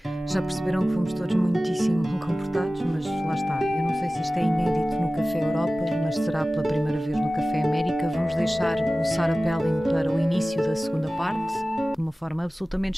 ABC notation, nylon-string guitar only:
X:1
M:4/4
L:1/16
Q:1/4=60
K:D
V:1 name="Nylon-string guitar"
D, F, F A, F, A, F A, D, G, G B, G, B, G B, | D, A, A D A, D A D A, D A D A, D A D | E,, A, A C E, A, A C E, A, A C E, A, A C |]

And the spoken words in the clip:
Já perceberam que fomos todos muitíssimo comportados, mas lá está. Eu não sei se isto é inédito no Café Europa, mas será pela primeira vez no Café América. Vamos deixar o Sarah Pellin para o início da segunda parte de uma forma absolutamente